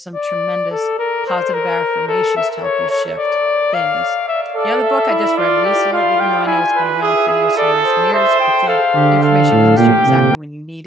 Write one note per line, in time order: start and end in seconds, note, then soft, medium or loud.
0.15 0.67 D5 medium
0.71 0.98 A4 medium
0.99 1.26 A#4 medium
1.27 1.55 C5 medium
1.54 2.08 A#4 medium
2.08 2.35 A4 medium
2.36 2.49 E5 medium
2.63 2.90 C#5 medium
2.90 3.03 C#5 medium
3.19 3.75 D5 medium
3.74 4.28 F5 medium
4.28 4.41 E5 medium
4.55 5.07 A4 medium
4.55 4.81 D5 medium
4.82 5.36 E5 medium
5.10 5.39 E4 medium
5.37 5.64 F4 medium
5.37 5.92 D5 medium
5.65 5.92 G4 medium
5.93 6.46 F4 medium
5.93 6.22 F5 medium
6.20 6.46 G5 medium
6.46 6.59 E4 medium
6.46 6.82 G#5 medium
6.76 7.02 B4 medium
7.02 7.28 G#4 medium
7.02 7.54 E5 medium
7.29 7.56 G#4 medium
7.57 8.11 A4 loud
7.57 7.71 D5 medium
7.84 8.12 C5 medium
8.14 8.67 C5 medium
8.14 8.39 E5 medium
8.40 8.69 G5 medium
8.68 8.80 A4 medium
8.68 9.23 F5 medium
8.95 9.47 D3 medium
8.95 9.22 G4 medium
9.23 9.76 A4 medium
9.23 9.78 F5 medium
9.51 9.77 A2 medium
9.77 9.90 A#2 medium
9.77 10.31 G4 medium
9.77 10.35 G5 medium
10.05 10.33 C3 medium